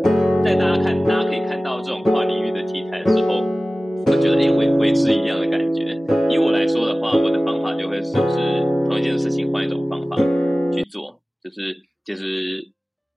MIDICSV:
0, 0, Header, 1, 2, 480
1, 0, Start_track
1, 0, Tempo, 1003344
1, 23, Time_signature, 4, 2, 24, 8
1, 2423, Tempo, 1020408
1, 5137, End_track
2, 0, Start_track
2, 0, Title_t, "Nylon-string guitar"
2, 0, Program_c, 0, 24
2, 19, Note_on_c, 0, 42, 69
2, 21, Note_on_c, 0, 49, 61
2, 23, Note_on_c, 0, 54, 69
2, 25, Note_on_c, 0, 57, 71
2, 26, Note_on_c, 0, 66, 78
2, 28, Note_on_c, 0, 68, 82
2, 496, Note_off_c, 0, 54, 0
2, 500, Note_off_c, 0, 57, 0
2, 501, Note_off_c, 0, 42, 0
2, 502, Note_off_c, 0, 49, 0
2, 502, Note_on_c, 0, 54, 47
2, 504, Note_off_c, 0, 66, 0
2, 506, Note_on_c, 0, 57, 47
2, 510, Note_on_c, 0, 66, 51
2, 511, Note_off_c, 0, 68, 0
2, 513, Note_on_c, 0, 68, 51
2, 975, Note_off_c, 0, 54, 0
2, 978, Note_off_c, 0, 57, 0
2, 981, Note_on_c, 0, 54, 52
2, 983, Note_off_c, 0, 66, 0
2, 984, Note_on_c, 0, 57, 62
2, 989, Note_on_c, 0, 66, 64
2, 990, Note_off_c, 0, 68, 0
2, 991, Note_on_c, 0, 68, 64
2, 1455, Note_off_c, 0, 54, 0
2, 1461, Note_off_c, 0, 57, 0
2, 1461, Note_on_c, 0, 54, 56
2, 1464, Note_off_c, 0, 66, 0
2, 1467, Note_on_c, 0, 57, 59
2, 1469, Note_on_c, 0, 66, 54
2, 1472, Note_off_c, 0, 68, 0
2, 1474, Note_on_c, 0, 68, 58
2, 1941, Note_off_c, 0, 54, 0
2, 1943, Note_on_c, 0, 49, 63
2, 1944, Note_off_c, 0, 57, 0
2, 1945, Note_off_c, 0, 66, 0
2, 1945, Note_on_c, 0, 52, 66
2, 1948, Note_off_c, 0, 68, 0
2, 1948, Note_on_c, 0, 61, 72
2, 1948, Note_on_c, 0, 64, 73
2, 1950, Note_on_c, 0, 68, 79
2, 2417, Note_off_c, 0, 52, 0
2, 2422, Note_on_c, 0, 52, 46
2, 2425, Note_off_c, 0, 49, 0
2, 2426, Note_off_c, 0, 61, 0
2, 2426, Note_off_c, 0, 64, 0
2, 2428, Note_on_c, 0, 61, 50
2, 2432, Note_on_c, 0, 64, 48
2, 2433, Note_off_c, 0, 68, 0
2, 2435, Note_on_c, 0, 68, 50
2, 2897, Note_off_c, 0, 52, 0
2, 2903, Note_on_c, 0, 52, 58
2, 2905, Note_off_c, 0, 64, 0
2, 2906, Note_off_c, 0, 61, 0
2, 2908, Note_on_c, 0, 61, 58
2, 2911, Note_on_c, 0, 64, 57
2, 2913, Note_off_c, 0, 68, 0
2, 2915, Note_on_c, 0, 68, 65
2, 3382, Note_off_c, 0, 52, 0
2, 3388, Note_on_c, 0, 52, 49
2, 3391, Note_off_c, 0, 61, 0
2, 3391, Note_off_c, 0, 64, 0
2, 3393, Note_on_c, 0, 61, 57
2, 3396, Note_on_c, 0, 64, 49
2, 3398, Note_off_c, 0, 68, 0
2, 3400, Note_on_c, 0, 68, 54
2, 3868, Note_on_c, 0, 49, 70
2, 3871, Note_off_c, 0, 52, 0
2, 3873, Note_on_c, 0, 53, 72
2, 3876, Note_off_c, 0, 61, 0
2, 3877, Note_off_c, 0, 64, 0
2, 3878, Note_on_c, 0, 59, 73
2, 3883, Note_on_c, 0, 61, 72
2, 3884, Note_off_c, 0, 68, 0
2, 3886, Note_on_c, 0, 68, 75
2, 4818, Note_off_c, 0, 53, 0
2, 4822, Note_off_c, 0, 59, 0
2, 4823, Note_on_c, 0, 53, 64
2, 4825, Note_off_c, 0, 49, 0
2, 4828, Note_on_c, 0, 59, 64
2, 4829, Note_off_c, 0, 68, 0
2, 4831, Note_off_c, 0, 61, 0
2, 4832, Note_on_c, 0, 61, 59
2, 4835, Note_on_c, 0, 68, 61
2, 5137, Note_off_c, 0, 53, 0
2, 5137, Note_off_c, 0, 59, 0
2, 5137, Note_off_c, 0, 61, 0
2, 5137, Note_off_c, 0, 68, 0
2, 5137, End_track
0, 0, End_of_file